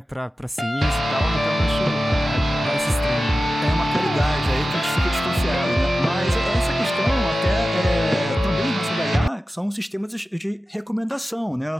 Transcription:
0.59 F5
0.81 D2 A2 D3, kick, crash
1.12 E5
1.21 kick
1.34 D5, crash
1.60 kick
1.86 D5, snare, crash
2.12 D2 A2 D3, kick
2.27 E5
2.38 D2 A2 D3, kick, crash
2.63 D2 A2 D3 D5
2.89 D2 A2 D3, kick, crash
3.17 A4
3.29 kick
3.43 crash
3.68 kick
3.94 snare, crash
4.20 D2 A2 D3, kick
4.46 D2 A2 D3, kick, crash
4.72 D2 A2 D3 F5
4.98 F2 C3 F3, kick, crash
5.13 E5
5.27 E5
5.37 kick
5.51 D5, crash
5.76 kick
6.03 snare, crash
6.07 C5
6.28 F2 C3 F3 E5, kick
6.54 F2 C3 F3, kick, crash
6.80 C3 F3
6.84 F2 D5
7.06 A2 E3 A3, kick, crash
7.10 C#5
7.45 kick
7.59 crash
7.84 kick
8.11 snare, crash
8.37 A2 E3 A3, kick
8.62 A2 E3 A3, crash
8.87 E3 A3
8.92 A2
9.15 D1 D2 A2 D3, kick, open hi-hat, crash

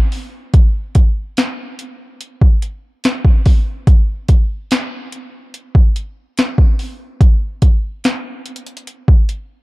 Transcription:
0.12 open hi-hat
0.54 kick, closed hi-hat
0.95 kick, closed hi-hat
1.37 snare, closed hi-hat
1.79 closed hi-hat
2.21 closed hi-hat
2.41 kick
2.62 closed hi-hat
3.04 snare, closed hi-hat
3.25 kick
3.46 kick, open hi-hat
3.87 kick, closed hi-hat
4.28 kick, closed hi-hat
4.71 snare, closed hi-hat
5.12 closed hi-hat
5.54 closed hi-hat
5.75 kick
5.96 closed hi-hat
6.37 snare, closed hi-hat
6.58 kick
6.79 open hi-hat
7.21 kick, closed hi-hat
7.62 kick, closed hi-hat
8.04 snare, closed hi-hat
8.46 closed hi-hat
8.56 closed hi-hat
8.66 closed hi-hat
8.77 closed hi-hat
8.87 closed hi-hat
9.08 kick
9.29 closed hi-hat

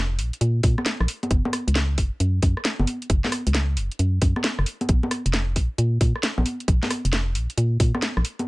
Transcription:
Already playing: F1
0.19 A#1, open hi-hat
0.33 closed hi-hat
0.41 A#2, closed hi-hat
0.63 A#2, kick, open hi-hat
0.78 cross-stick, high conga
0.86 snare, closed hi-hat
1.00 A#1, cross-stick
1.08 open hi-hat
1.23 closed hi-hat, high conga
1.31 F#1, kick, closed hi-hat
1.45 high conga
1.53 cross-stick, open hi-hat
1.68 C#2, closed hi-hat
1.75 snare, closed hi-hat
1.98 F#1, kick, open hi-hat
2.20 F#2, closed hi-hat
2.42 F#2, kick, open hi-hat
2.57 cross-stick
2.65 snare, closed hi-hat
2.79 F#1, high conga
2.87 open hi-hat
3.02 closed hi-hat
3.10 F#1, kick, closed hi-hat
3.24 snare, high conga
3.32 cross-stick, open hi-hat
3.47 C#2, closed hi-hat
3.54 snare, closed hi-hat
3.77 F#1, open hi-hat
3.91 closed hi-hat
3.99 F#2, closed hi-hat
4.22 F#2, kick, open hi-hat
4.36 cross-stick, high conga
4.44 snare, closed hi-hat
4.59 F#1, cross-stick
4.66 open hi-hat
4.81 closed hi-hat, high conga
4.89 A#1, kick, closed hi-hat
5.03 high conga
5.11 cross-stick, open hi-hat
5.26 F1, closed hi-hat
5.33 snare, closed hi-hat
5.56 A#1, kick, open hi-hat
5.78 A#2, closed hi-hat
6.01 A#2, kick, open hi-hat
6.16 cross-stick
6.23 snare, closed hi-hat
6.38 A#1, high conga
6.46 open hi-hat
6.60 closed hi-hat
6.68 A#1, kick, closed hi-hat
6.83 snare, high conga
6.90 cross-stick, open hi-hat
7.05 F1, closed hi-hat
7.13 snare, closed hi-hat
7.35 A#1, open hi-hat
7.50 closed hi-hat
7.58 A#2, closed hi-hat
7.80 A#2, kick, open hi-hat
7.95 cross-stick, high conga
8.02 snare, closed hi-hat
8.17 A#1, cross-stick
8.25 open hi-hat
8.39 closed hi-hat, high conga

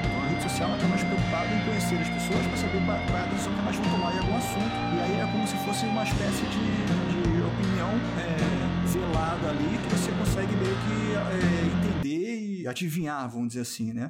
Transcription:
Already playing: G4
0.03 C1 C2 G2 C3 C5 F5, kick, ride bell
0.43 G5
0.62 D#5
0.80 F5, snare, ride bell
1.02 snare
1.18 A#1 A#2 F3 A#3 F5, kick, crash
2.31 F1 F2 C3 F3 C4 G4, snare, ride bell
3.08 C1 C2 G2 C3, kick, ride bell
3.83 A#5, snare, ride bell
4.21 A#1 A#2 F3 A#3 C5 G5, kick
4.60 ride bell
4.99 G5, snare
5.35 F#2 C#3 F#3
5.73 F2 C3 F3
6.11 C1 C2 G2 C3, kick, crash
6.71 snare
6.87 snare, ride bell
7.23 A#1 A#2 F3 A#3, kick
7.63 ride bell
8.03 snare
8.36 F1 F2 C3 F3 C4 G4, ride bell
8.41 snare
9.12 C1 C2 G2 C3 C5, kick, ride bell
9.73 snare
9.90 snare, ride bell
10.26 A#1 A#2 F3 A#3, kick
10.65 ride bell
11.38 F1 F2 C3 F3 C4 G4, ride bell
11.43 snare

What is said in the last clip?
Então a rede social está mais preocupada em conhecer as pessoas para saber qual, qual, é a decisão que elas vão tomar em algum assunto. E aí é como se fosse uma espécie de, de opinião é, velada ali que você consegue meio que é, entender e adivinhar, vamos dizer assim, né?